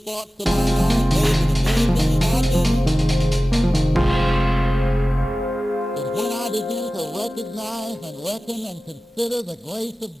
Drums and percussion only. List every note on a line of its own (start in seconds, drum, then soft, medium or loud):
0.46 closed hi-hat medium
0.67 closed hi-hat medium
0.90 closed hi-hat medium
1.11 closed hi-hat medium
1.23 snare soft
1.34 closed hi-hat medium
1.55 closed hi-hat medium
1.66 snare soft
1.77 closed hi-hat medium
1.99 closed hi-hat medium
2.21 closed hi-hat medium
2.43 closed hi-hat medium
2.65 closed hi-hat medium
2.87 closed hi-hat medium
2.99 closed hi-hat soft
3.09 closed hi-hat medium
3.20 closed hi-hat soft
3.32 closed hi-hat medium
3.53 closed hi-hat medium
3.75 closed hi-hat medium
3.96 kick loud
3.96 crash medium